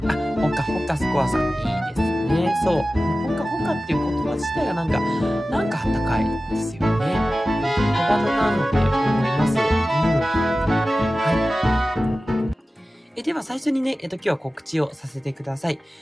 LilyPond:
<<
  \new Staff \with { instrumentName = "Bandoneon" } { \time 3/4 \key e \phrygian \tempo 4 = 187 << { f''4 e''8 a''4. | b''4 dis''4 f''8 fis''8 | a''4 gis''8 gis''4. | b''4 d''8 a''4. |
b''4 d''8 a''4. | b''4 d''4 e''8 a''8~ | a''2~ a''8 r8 | \key a \major e''8 fis''4 gis''8 a''8 b''8~ |
b''8 gis''4 eis''4 r8 | fis''8 gis''4 a''8 b''8 cis'''8~ | cis'''8 b''4 gis''4 r8 | fis''8 e''4 a''4 b''8~ |
b''4 r2 | } \\ { r2. | r2. | r2. | r2. |
r2. | r2. | r2. | <a' cis''>8 <a' cis''>4. r8 f''8~ |
f''8 <b' eis''>4 <b' cis''>4. | <a' cis''>8 cis''4. r8 <e'' a''>8~ | <e'' a''>8 e''4 <b' e''>4. | <a' cis''>8 <a' cis''>4 <cis'' e''>4 <dis'' fis''>8~ |
<dis'' fis''>4 r2 | } >> }
  \new Staff \with { instrumentName = "Bandoneon" } { \time 3/4 \key e \phrygian r2. | r2. | r2. | r2. |
r2. | r2. | r2. | \key a \major <cis' e' a'>8 r8 <cis' e' a'>8 r8 <cis' e' a'>8 r8 |
<cis' eis' b'>8 r8 <cis' eis' b'>8 r8 <cis' eis' b'>8 r8 | <a fis' gis'>8 r8 <a fis' gis'>8 r8 <a fis' gis'>8 r8 | <b e' a'>8 r8 <b e' a'>8 r8 <b e' gis'>8 r8 | <cis' e' a'>8 r8 <cis' e' a'>8 r8 <cis' e' a'>8 r8 |
<b dis' a'>8 r8 <b dis' a'>8 r8 <b dis' a'>8 r8 | }
  \new Staff \with { instrumentName = "Violin" } { \time 3/4 \key e \phrygian r2. | r2. | r2. | r2. |
r2. | r2. | r2. | \key a \major cis'8 cis'4 e'8 e'8 gis'8~ |
gis'8 eis'4 cis'4 r8 | cis'8 cis'4 fis'8 gis'8 a'8~ | a'8 e'4 e'4 r8 | cis'8 cis'4 e'4 fis'8~ |
fis'4 r2 | }
  \new Staff \with { instrumentName = "Nylon-string guitar" } { \time 3/4 \key e \phrygian <d a d' f'>4 <d a d' f'>8 r8 <d a d' f'>8 r8 | <b, fis b dis' fis'>4 <b, fis b dis' fis'>8 r8 <b, fis b dis' fis'>8 r8 | <e a b e'>4 <b, e gis b e'>8 r8 <b, e gis b e'>8 r8 | <b, e gis b e'>4 <b, e gis b e'>8 r8 <b, e gis b e'>8 r8 |
<d b d' f'>4 <d b d' f'>8 r8 <d b d' f'>8 r8 | <b, d gis b e'>4 <b, d gis b e'>8 r8 <b, d gis b e'>8 r8 | <e a c' e'>4 <e a c' e'>8 r8 <e a c' e'>8 r8 | \key a \major <e a cis' e'>8 r8 <e a cis' e'>8 r8 <e a cis' e'>8 r8 |
<cis gis b eis' gis'>8 r8 <cis gis b eis' gis'>8 r8 <cis gis b eis' gis'>8 r8 | <cis fis a cis' gis'>8 r8 <cis fis a cis' gis'>8 r8 <cis fis a cis' gis'>8 r8 | <e a b e'>8 r8 <e a b e'>8 r8 <b, e gis b e'>8 r8 | <e a cis' e'>8 r8 <e a cis' e'>8 r8 <e a cis' e'>8 r8 |
<b, dis a b fis'>8 r8 <b, dis a b fis'>8 r8 <b, dis a b fis'>8 r8 | }
  \new Staff \with { instrumentName = "Upright bass" } { \clef bass \time 3/4 \key e \phrygian d,4 a,,4 d,4 | b,,4 fis,,4 b,,4 | e,4 e,4 b,,4 | e,4 b,,4 e,4 |
d,4 d,4 d,4 | e,4 b,,4 e,4 | a,,4 e,,4 a,,4 | \key a \major a,,16. r8 r32 e,,16. r8 r32 a,,16. r8 r32 |
gis,,16. r8 r32 gis,,16. r8 r32 gis,,16. r8 r32 | fis,,16. r8 r32 cis,16. r8 r32 fis,,16. r8 r32 | e,16. r8 r32 b,,16. r8 r32 e,16. r16 fis,,32 g,,32 gis,,32 | a,,16. r8 r32 e,,16. r8 r32 a,,16. r8 r32 |
b,,16. r8 r32 fis,,16. r8 r32 b,,16. r16 cis,32 r16 | }
>>